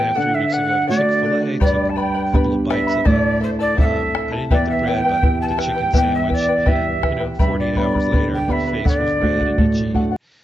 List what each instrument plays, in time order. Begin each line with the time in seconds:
Already playing: nylon-string guitar E2 B3 E4 G4, charango E4 B4 G5, quena G5
0.15 nylon-string guitar D3, charango A4 D5 F#5, quena F#5
0.34 quena E5
0.52 charango A4 D5 F#5, quena F#5
0.71 charango D5 F#5
0.87 nylon-string guitar A3 D4 F#4, charango A4 D5 F#5, quena D5
1.24 charango A4 D5 F#5
1.42 charango D5 F#5
1.60 nylon-string guitar G2, charango G4 B4 D5 G5 B5, quena D5, bombo low
1.89 quena A5
1.96 charango B4 D5 G5 B5, quena G5 A5
2.01 quena G5
2.14 charango B4 D5 B5
2.33 nylon-string guitar B3 D4 G4, charango G4 B4 D5 G5 B5, bombo low
2.70 charango B4 D5 G5 B5, quena E5, bombo rim
2.87 charango B4 D5 B5
3.05 nylon-string guitar A2, charango E4 A4 C5 E5 A5, quena D5, bombo low
3.40 charango E4 A4 E5 A5, quena C5
3.59 charango E4 A4 A5, quena D5
3.77 nylon-string guitar C4 E4 A4, charango E4 A4 C5 E5 A5, quena E5, bombo low
3.81 quena F#5
3.86 quena E5
4.15 charango E4 A4 E5 A5, bombo rim
4.32 charango E4 A4 A5
4.50 nylon-string guitar E2, charango E4 G4 B4 E5 G5, quena D5, bombo low
4.69 quena E5 F#5
4.73 quena E5
4.87 charango E4 B4 E5 G5, quena G5
5.04 charango E4 B4 G5
5.22 nylon-string guitar B3 E4 G4, charango E4 G4 B4 E5 G5, bombo low
5.42 quena A5
5.49 quena A5
5.56 charango E4 B4 E5 G5, quena G5, bombo rim
5.75 charango E4 B4 G5
5.93 nylon-string guitar E2, charango E4 G4 B4 E5 G5, quena G5, bombo low
6.14 quena E5
6.28 charango E4 B4 E5 G5, quena D5, bombo low
6.33 quena D5
6.48 charango E4 B4 G5
6.65 nylon-string guitar B3 E4 G4, charango E4 G4 B4 E5 G5, quena E5, bombo low
7.01 charango E4 B4 E5 G5, bombo rim, bombo low
7.19 charango E4 B4 G5
7.39 nylon-string guitar G2, charango G4 B4 D5 G5 B5, quena E5, bombo low
7.60 quena D5
7.76 nylon-string guitar B3 D4 G4, charango B4 D5 G5 B5, quena D5, bombo low
7.94 charango B4 D5 B5, bombo low
8.12 nylon-string guitar D3, charango G4 B4 D5 G5 B5, bombo low
8.33 quena G5
8.48 nylon-string guitar B3 D4 G4, charango B4 D5 G5 B5, quena E5, bombo low
8.66 charango B4 D5 B5
8.85 nylon-string guitar D3, charango A4 D5 F#5, quena D5, bombo low
9.21 nylon-string guitar A3 D4 F#4, charango A4 D5 F#5, bombo low
9.40 charango D5 F#5, bombo low
9.58 nylon-string guitar A2, charango A4 D5 F#5, bombo low
9.94 nylon-string guitar A3 D4 F#4, charango A4 D5 F#5, bombo low
10.12 charango D5 F#5